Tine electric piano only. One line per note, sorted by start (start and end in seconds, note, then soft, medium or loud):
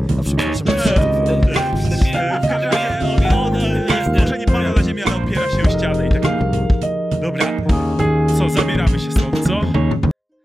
0.00 0.61 D#3 medium
0.00 0.62 D#4 medium
0.00 0.67 G#4 medium
0.00 0.65 C#5 medium
0.93 2.95 C#3 medium
0.93 2.96 C4 soft
0.93 1.04 D#4 soft
0.98 2.98 G4 soft
0.98 2.99 D#5 medium
1.03 3.00 F4 medium
3.00 3.30 C#3 soft
3.00 3.30 C4 soft
3.00 3.27 F4 soft
3.00 3.31 G4 soft
3.00 3.31 D#5 soft
3.26 5.58 G#3 medium
3.26 5.60 F4 medium
3.31 5.61 A#4 medium
3.31 5.62 C5 medium
5.61 7.63 F3 medium
5.61 7.64 D#4 medium
5.61 7.65 G4 medium
5.66 7.66 G#4 medium
5.66 5.74 A4 medium
5.74 7.70 A#4 medium
7.66 9.97 D#3 medium
7.66 9.99 A#3 medium
7.70 10.00 C#4 medium
7.70 10.01 G#4 medium